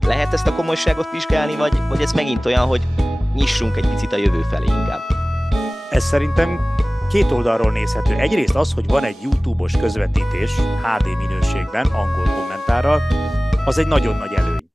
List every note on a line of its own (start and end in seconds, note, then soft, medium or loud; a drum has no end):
0.03 0.42 G#1 medium
0.03 0.47 F#4 loud
0.03 kick loud
0.03 cross-stick loud
0.03 closed hi-hat medium
0.25 closed hi-hat soft
0.45 0.60 B3 medium
0.45 0.61 D#4 medium
0.45 2.11 E4 loud
0.45 0.61 G#4 medium
0.45 kick medium
0.45 closed hi-hat medium
0.68 closed hi-hat soft
0.88 kick loud
0.88 closed hi-hat medium
1.30 1.45 A3 medium
1.30 1.45 C#4 medium
1.30 1.46 G#4 medium
1.30 kick medium
1.30 closed hi-hat medium
1.51 1.63 A3 soft
1.51 1.63 C#4 medium
1.51 1.63 G#4 medium
1.51 closed hi-hat medium
1.72 2.11 A1 loud
1.72 kick loud
1.72 snare soft
1.95 snare medium
2.13 2.29 A3 medium
2.13 2.29 C#4 medium
2.13 2.30 G#4 medium
2.13 snare medium
2.36 floor tom medium
2.57 3.17 E1 loud
2.57 kick loud
2.57 crash medium
2.98 3.14 B3 medium
2.98 3.14 D#4 medium
2.98 3.14 G#4 loud
2.98 kick medium
2.98 cross-stick soft
2.98 closed hi-hat medium
3.21 3.39 G#1 loud
3.41 3.61 G#1 loud
3.41 4.22 B4 loud
3.41 kick medium
3.41 cross-stick loud
3.63 3.82 F#1 loud
3.82 4.03 G#1 medium
3.82 3.98 B3 medium
3.82 3.98 D#4 medium
3.82 3.99 G#4 medium
3.82 kick medium
3.82 closed hi-hat medium
4.26 4.64 A1 loud
4.26 4.66 C#5 medium
4.26 kick loud
4.67 4.88 A1 medium
4.67 4.82 A3 medium
4.67 4.83 C#4 medium
4.67 4.83 G#4 medium
4.67 5.49 E5 loud
4.67 kick medium
4.67 closed hi-hat medium
5.10 5.49 E1 medium
5.10 kick loud
5.10 cross-stick loud
5.52 5.67 A3 medium
5.52 5.67 C#4 medium
5.52 5.68 G#4 medium
5.52 5.93 D#5 medium
5.52 kick medium
5.52 open hi-hat medium
5.95 6.54 E1 loud
5.95 6.83 C#5 loud
5.95 kick loud
5.95 hi-hat pedal medium
6.36 6.51 B3 medium
6.36 6.52 D#4 medium
6.36 6.52 G#4 medium
6.36 kick loud
6.36 cross-stick medium
6.36 closed hi-hat medium
6.59 6.77 G#1 medium
6.79 6.98 G#1 medium
6.79 kick loud
6.79 cross-stick loud
6.83 8.03 B4 medium
7.01 7.20 F#1 medium
7.21 7.41 G#1 medium
7.21 7.36 B3 medium
7.21 7.36 D#4 medium
7.21 7.37 G#4 medium
7.21 kick medium
7.21 closed hi-hat medium
7.64 8.02 A1 loud
7.64 kick loud
8.05 8.25 A1 medium
8.05 8.20 A3 medium
8.05 8.20 C#4 medium
8.05 8.21 G#4 medium
8.05 kick medium
8.05 closed hi-hat medium
8.26 8.39 A3 medium
8.26 8.38 C#4 medium
8.26 8.38 G#4 medium
8.48 8.86 E1 medium
8.48 kick loud
8.48 cross-stick loud
8.89 9.04 A3 medium
8.89 9.05 C#4 medium
8.89 9.05 G#4 loud
8.89 kick medium
8.89 open hi-hat medium
9.32 9.92 E1 loud
9.32 kick loud
9.32 hi-hat pedal medium
9.74 9.89 B3 medium
9.74 9.89 D#4 loud
9.74 9.89 G#4 loud
9.74 kick loud
9.74 cross-stick medium
9.74 closed hi-hat medium
9.97 10.15 G#1 medium
10.16 10.35 G#1 medium
10.16 kick loud
10.16 cross-stick loud
10.20 11.05 B4 loud
10.39 10.57 F#1 medium
10.57 10.78 G#1 loud
10.57 10.73 B3 medium
10.57 10.73 D#4 medium
10.57 10.74 G#4 medium
10.57 kick medium
10.57 closed hi-hat medium
11.01 11.39 A1 loud
11.01 11.46 C#5 loud
11.01 kick loud
11.42 11.62 A1 medium
11.42 11.57 C#4 medium
11.42 11.57 E4 medium
11.42 11.58 G#4 medium
11.42 kick loud
11.42 closed hi-hat medium
11.47 11.66 E5 medium
11.67 11.85 B4 medium
11.85 12.23 E1 loud
11.85 kick loud
11.85 cross-stick loud
11.90 12.74 C#5 loud
12.25 12.41 C#4 medium
12.25 12.42 E4 medium
12.25 12.42 G#4 medium
12.25 kick medium
12.25 open hi-hat medium
12.69 13.29 E1 loud
12.69 kick loud
12.69 hi-hat pedal medium
12.74 13.52 D#5 loud
13.10 13.26 B3 medium
13.10 13.26 D#4 loud
13.10 13.27 G#4 loud
13.10 kick medium
13.10 closed hi-hat medium
13.33 13.52 G#1 medium
13.53 13.73 G#1 medium
13.53 kick loud
13.53 cross-stick loud
13.58 14.59 E5 loud
13.76 13.94 F#1 medium
13.95 14.15 G#1 medium
13.95 14.10 B3 medium
13.95 14.11 D#4 medium
13.95 14.11 G#4 medium
13.95 kick loud
13.95 closed hi-hat medium
14.36 14.59 A1 loud
14.36 14.50 C#3 medium
14.36 14.50 E3 medium
14.36 14.50 A3 medium
14.36 14.50 E4 loud
14.36 kick loud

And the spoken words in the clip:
Lehet ezt a komolyságot vizsgálni, vagy, vagy ez megint olyan, hogy nyissunk egy picit a jövő felé inkább? Ez szerintem két oldalról nézhető. Egyrészt az, hogy van egy YouTube-os közvetítés HD minőségben, angol kommentárral, az egy nagyon nagy előny.